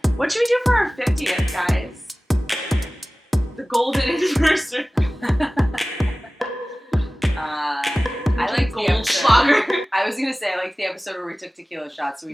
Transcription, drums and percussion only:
0.04 kick, closed hi-hat
0.45 closed hi-hat
0.66 kick, closed hi-hat
1.07 kick, closed hi-hat
1.18 closed hi-hat
1.28 clap, closed hi-hat
1.38 kick, closed hi-hat
1.48 closed hi-hat, open hi-hat
1.69 kick, closed hi-hat
2.10 closed hi-hat
2.30 kick, closed hi-hat
2.51 clap
2.71 kick, closed hi-hat
2.82 closed hi-hat
3.03 closed hi-hat
3.33 kick, closed hi-hat
3.74 closed hi-hat
3.95 kick, cross-stick, clap, closed hi-hat
4.35 kick, closed hi-hat
4.47 closed hi-hat
4.97 kick
5.29 kick
5.59 kick
5.80 clap
6.00 kick
6.41 cross-stick
6.93 kick
7.23 kick, clap
7.85 clap
7.96 kick
8.06 cross-stick
8.26 kick
8.58 kick
8.88 kick
9.08 clap
9.29 kick
9.70 cross-stick

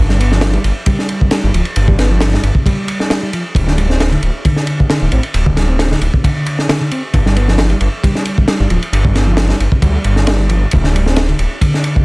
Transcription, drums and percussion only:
0.09 snare
0.20 ride
0.32 snare
0.41 snare, ride
0.53 ride
0.64 ride
0.86 kick, ride
0.99 snare
1.09 ride
1.21 kick
1.31 snare, ride
1.54 ride
1.65 ride
1.76 ride
1.88 kick
1.99 snare, ride
2.21 snare, ride
2.34 snare
2.43 ride
2.55 kick
2.66 kick, ride
2.88 ride
3.00 snare
3.10 snare, ride
3.33 ride
3.55 kick, ride
3.68 snare
3.78 ride
3.90 snare
4.00 snare, ride
4.12 ride
4.23 ride
4.45 kick, ride
4.56 snare
4.67 ride
4.80 kick
4.90 snare, ride
5.12 ride
5.23 ride
5.34 ride
5.46 kick
5.57 snare, ride
5.79 snare, ride
5.91 snare
6.01 ride
6.14 kick
6.24 kick, ride
6.46 ride
6.59 snare
6.69 snare, ride
6.91 ride
7.14 kick, ride
7.26 snare
7.36 ride
7.48 snare
7.58 snare, ride
7.70 ride
7.81 ride
8.04 kick, ride
8.15 snare
8.25 ride
8.38 kick
8.48 snare, ride
8.70 ride
8.83 ride
8.93 ride
9.05 kick
9.15 snare, ride
9.37 snare, ride
9.49 snare
9.60 ride
9.72 kick
9.82 kick, ride
10.04 ride
10.16 snare
10.27 snare, ride
10.49 ride
10.71 kick, ride
10.84 snare
10.96 ride
11.06 snare
11.16 snare, ride
11.29 ride
11.39 ride
11.61 kick, ride
11.74 snare
11.84 ride
11.96 kick

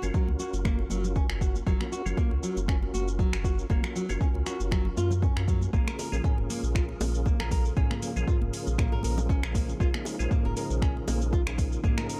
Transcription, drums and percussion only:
0.02 muted conga, low conga, shaker
0.14 kick, shaker
0.28 muted conga, high conga
0.40 shaker
0.54 muted conga, shaker
0.65 finger snap, kick, high conga, low conga, shaker
0.79 muted conga
0.90 high conga, shaker
1.04 low conga, shaker
1.16 kick, muted conga, high conga, shaker
1.30 finger snap
1.41 kick, muted conga, shaker
1.55 high conga, shaker
1.67 kick, muted conga, shaker
1.80 finger snap, high conga
1.93 shaker
2.06 muted conga, low conga, shaker
2.17 kick, shaker
2.31 muted conga, high conga
2.43 shaker
2.57 muted conga, shaker
2.68 finger snap, kick, shaker
2.83 muted conga
2.94 high conga, shaker
3.08 shaker
3.19 kick, muted conga, shaker
3.33 finger snap
3.44 kick, muted conga, high conga, low conga, shaker
3.59 shaker
3.70 kick, muted conga, shaker
3.83 finger snap, high conga, low conga
3.96 shaker
4.09 muted conga, low conga, shaker
4.21 kick, shaker
4.34 muted conga, high conga
4.46 finger snap, shaker
4.60 muted conga, shaker
4.71 finger snap, kick, high conga, low conga, shaker
4.85 muted conga
4.97 high conga, shaker
5.11 low conga, shaker
5.22 kick, muted conga, high conga, shaker
5.37 finger snap
5.48 kick, muted conga, shaker
5.61 high conga, shaker
5.73 kick, muted conga, shaker
5.88 finger snap, high conga
5.99 open hi-hat, high bongo, shaker
6.12 muted conga, low conga, shaker
6.24 kick, mid tom, shaker
6.38 muted conga, high conga
6.50 open hi-hat, shaker
6.63 muted conga, shaker
6.75 finger snap, kick, shaker
6.89 muted conga
7.01 open hi-hat, high bongo, high conga, shaker
7.15 shaker
7.25 kick, low bongo, muted conga, shaker
7.40 finger snap
7.51 kick, open hi-hat, muted conga, high conga, low conga, shaker
7.65 shaker
7.77 kick, mid tom, muted conga, shaker
7.91 finger snap, high conga, low conga
8.02 open hi-hat, shaker
8.17 muted conga, low conga, shaker
8.28 kick, mid tom, shaker
8.42 muted conga, high conga
8.54 open hi-hat, shaker
8.67 low bongo, muted conga, shaker
8.78 finger snap, kick, mid tom, high conga, low conga, shaker
8.92 muted conga
9.03 open hi-hat, high conga, shaker
9.17 high bongo, low bongo, low conga, shaker
9.29 kick, muted conga, high conga, shaker
9.43 finger snap
9.55 kick, open hi-hat, muted conga, shaker
9.69 high conga, shaker
9.80 kick, muted conga, shaker
9.94 finger snap, high conga
10.05 open hi-hat, high bongo, shaker
10.19 muted conga, low conga, shaker
10.31 kick, mid tom, shaker
10.45 muted conga, high conga
10.57 open hi-hat, shaker
10.70 muted conga, shaker
10.82 finger snap, kick, shaker
10.97 muted conga
11.08 open hi-hat, high bongo, high conga, shaker
11.22 shaker
11.33 kick, low bongo, muted conga, shaker
11.47 finger snap
11.58 kick, open hi-hat, muted conga, high conga, low conga, shaker
11.72 shaker
11.84 kick, mid tom, muted conga, shaker
11.98 finger snap, high conga, low conga
12.10 open hi-hat, shaker

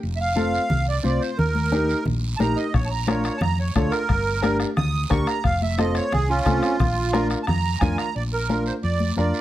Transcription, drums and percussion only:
0.03 long guiro
0.37 high conga, short guiro
0.55 short guiro
0.70 low conga, long guiro
1.04 high conga, short guiro
1.22 short guiro
1.39 low conga, long guiro
1.55 high conga
1.72 high conga, short guiro
1.89 short guiro
2.05 low conga, long guiro
2.40 high conga, short guiro
2.57 short guiro
2.74 bombo low, bombo rim, long guiro
3.07 bombo rim, high conga, short guiro
3.24 bombo rim, short guiro
3.41 bombo rim, low conga, long guiro
3.75 bombo low, bombo rim, high conga, short guiro
3.92 bombo rim, short guiro
4.09 bombo low, bombo rim, long guiro
4.43 bombo rim, high conga, short guiro
4.60 bombo rim, short guiro
4.77 bombo rim, low conga, long guiro
5.10 bombo low, bombo rim, high conga, short guiro
5.27 bombo rim, short guiro
5.44 bombo low, bombo rim, long guiro
5.62 high conga
5.78 bombo rim, high conga, short guiro
5.95 bombo rim, short guiro
6.12 bombo rim, low conga, long guiro
6.46 bombo low, bombo rim, high conga, short guiro
6.63 bombo rim, short guiro
6.80 bombo low, bombo rim, low conga, long guiro
7.13 bombo rim, high conga, short guiro
7.30 bombo rim, short guiro
7.47 bombo rim, low conga, long guiro
7.81 bombo low, bombo rim, high conga, low conga, short guiro
7.98 bombo rim, short guiro
8.16 long guiro
8.49 high conga, short guiro
8.66 short guiro
8.83 long guiro
9.00 high conga
9.16 high conga, short guiro
9.34 short guiro

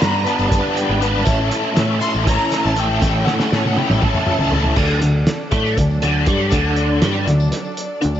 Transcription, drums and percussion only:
0.02 snare, closed hi-hat
0.26 closed hi-hat
0.39 tambourine
0.52 kick, closed hi-hat
0.64 tambourine
0.77 closed hi-hat
1.02 closed hi-hat
1.13 tambourine
1.25 kick, closed hi-hat, tambourine
1.51 closed hi-hat, tambourine
1.77 snare, closed hi-hat
2.02 closed hi-hat
2.14 tambourine
2.27 kick, closed hi-hat
2.41 tambourine
2.52 snare, closed hi-hat
2.76 closed hi-hat
2.91 tambourine
3.02 kick, closed hi-hat, tambourine
3.27 snare, tambourine
3.40 snare, tambourine
3.52 snare
3.65 high tom, tambourine
3.77 high tom
3.90 mid tom, tambourine
4.02 kick, mid tom, tambourine
4.15 mid tom
4.27 mid tom
4.39 floor tom
4.51 floor tom, tambourine
4.64 floor tom
4.76 kick, crash, tambourine
5.02 closed hi-hat, tambourine
5.27 snare, closed hi-hat
5.51 kick, closed hi-hat
5.66 tambourine
5.77 kick, closed hi-hat
5.90 tambourine
6.02 closed hi-hat
6.26 kick, closed hi-hat
6.40 tambourine
6.51 kick, closed hi-hat, tambourine
6.76 closed hi-hat, tambourine
7.02 snare, closed hi-hat
7.28 snare, closed hi-hat
7.40 tambourine
7.52 snare, closed hi-hat
7.64 tambourine
7.77 closed hi-hat
8.02 closed hi-hat
8.15 tambourine

